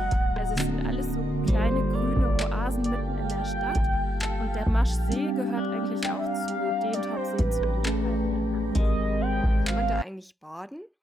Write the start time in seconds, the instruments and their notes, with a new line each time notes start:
Already playing: tine electric piano F#3 G#3 A#3 F#4, clean electric guitar F#3 A#3, ambient pad F#4 D#5 A#5, soft synth lead F#5
0.11 808-style bass D1, kick, closed hi-hat
0.36 cross-stick
0.56 tine electric piano D3 A#3 C4, clean electric guitar D3, clap, closed hi-hat
0.60 tine electric piano F#4
1.45 808-style bass G1, tine electric piano G3 A#3, clean electric guitar G3, ambient pad F5 G5 A5, kick, closed hi-hat
1.49 tine electric piano F4 A4, ambient pad G4, soft synth lead C5
1.94 clean electric guitar A#3, soft synth lead D5
2.16 808-style bass G1, kick
2.39 clap, closed hi-hat
2.84 soft synth lead D5, closed hi-hat
3.30 soft synth lead G5, closed hi-hat
3.75 808-style bass G1, kick, closed hi-hat
4.20 clean electric guitar A4, clap, closed hi-hat
4.66 808-style bass A#1, kick
5.08 tine electric piano G3 C4, ambient pad D5 G5 A#5, closed hi-hat
5.13 tine electric piano D4 G4
5.57 clean electric guitar D4
6.03 soft synth lead G5, clap, closed hi-hat
6.19 soft synth lead E5
6.26 soft synth lead F5
6.48 closed hi-hat
6.93 soft synth lead D5, closed hi-hat
7.16 soft synth lead C5
7.38 808-style bass A1, soft synth lead B4, kick, closed hi-hat
7.63 cross-stick
7.83 tine electric piano A3 C#4 G#4 B4, clean electric guitar A3, clap, closed hi-hat
8.72 808-style bass G#1, tine electric piano G#3 C4, clean electric guitar G#3, ambient pad G#3 C5 G5 A#5, kick, closed hi-hat
8.76 tine electric piano G4 A#4, soft synth lead D#5
9.21 clean electric guitar C4, soft synth lead G5
9.43 808-style bass G#1, kick
9.66 soft synth lead F5, clap, closed hi-hat